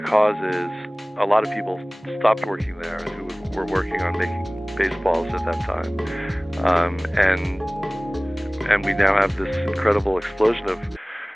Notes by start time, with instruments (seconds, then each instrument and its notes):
Already playing: tine electric piano D#3 A#3 G#4 C#5, analog synth pad G#3 C#4 D#4 A#4 D#5
0.06 open hi-hat
0.22 vibraphone G#5
0.48 tine electric piano C#3 C#4
0.52 tine electric piano F4 C5, open hi-hat
0.99 open hi-hat
1.28 analog synth pad F4 F5
1.43 tine electric piano C#3 C#4 F4 C5, vibraphone F5, open hi-hat
1.61 analog synth pad G#4
1.91 open hi-hat
2.03 tine electric piano C#3 C#4
2.07 tine electric piano F4 C5, vibraphone C5
2.37 open hi-hat
2.60 sub bass F1, kick, shaker
2.78 analog synth pad D#4 G#5
2.84 open hi-hat
2.99 shaker
3.07 cross-stick, shaker
3.30 open hi-hat
3.45 tine electric piano F3, kick, shaker
3.51 tine electric piano D#4 F4, shaker
3.56 tine electric piano G#4
3.68 open hi-hat
3.75 sub bass D#1, kick, open hi-hat, shaker
3.91 vibraphone G#5, low woodblock
3.99 sub bass F2, shaker
4.14 tine electric piano A#3, cross-stick, low woodblock
4.21 tine electric piano F4 G#4, open hi-hat
4.26 tine electric piano C#5
4.45 sub bass A#1, shaker
4.68 open hi-hat
4.78 analog synth pad C#4
4.83 shaker
4.91 sub bass G#1, cross-stick, shaker
5.10 tine electric piano A#3 F4, analog synth pad F4 A#4
5.14 tine electric piano G#4 C#5, open hi-hat
5.29 vibraphone G#5, kick, shaker
5.37 sub bass D#2, shaker
5.53 open hi-hat
5.60 kick, open hi-hat, shaker
5.74 tine electric piano A#3 F4 G#4
5.78 tine electric piano C#5
5.83 shaker
5.99 tine electric piano D#3, cross-stick, low woodblock
6.05 sub bass G#1, tine electric piano D#4 G#4, open hi-hat
6.10 tine electric piano C#5
6.29 sub bass D#2, kick, shaker
6.53 open hi-hat
6.68 shaker
6.76 cross-stick, shaker
6.99 open hi-hat
7.14 tine electric piano D#3, analog synth pad D#4 D#5, kick, shaker
7.20 tine electric piano D#4 G#4, shaker
7.25 tine electric piano C#5
7.37 open hi-hat
7.44 sub bass C#2, kick, open hi-hat, shaker
7.60 vibraphone G#5, low woodblock
7.68 sub bass D#1, shaker
7.83 tine electric piano C#3, cross-stick, low woodblock
7.89 tine electric piano C#4 F4, open hi-hat
7.95 tine electric piano C5
8.14 sub bass C#2, low woodblock, shaker
8.36 analog synth pad G#4, open hi-hat
8.44 analog synth pad F5
8.53 shaker
8.60 sub bass G#1, cross-stick, shaker
8.81 tine electric piano C#3 C#4 F4, vibraphone F5, open hi-hat
8.85 analog synth pad F4, tine electric piano C5
8.98 kick, shaker
9.06 shaker
9.22 open hi-hat
9.29 kick, open hi-hat, shaker
9.41 tine electric piano C#3 C#4
9.45 tine electric piano F4 C5, vibraphone C5
9.52 sub bass F2, shaker
9.68 cross-stick, low woodblock
9.76 open hi-hat
9.91 shaker
9.98 sub bass F1, kick, shaker
10.22 open hi-hat
10.27 analog synth pad D#4
10.38 shaker
10.45 cross-stick, shaker
10.67 analog synth pad G#5, open hi-hat
10.83 tine electric piano F3, kick, shaker
10.89 tine electric piano D#4 F4, shaker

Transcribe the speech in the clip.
cause is a lot of people stopped working there who were working on making baseballs at that time, um, and and we now have this incredible explosion of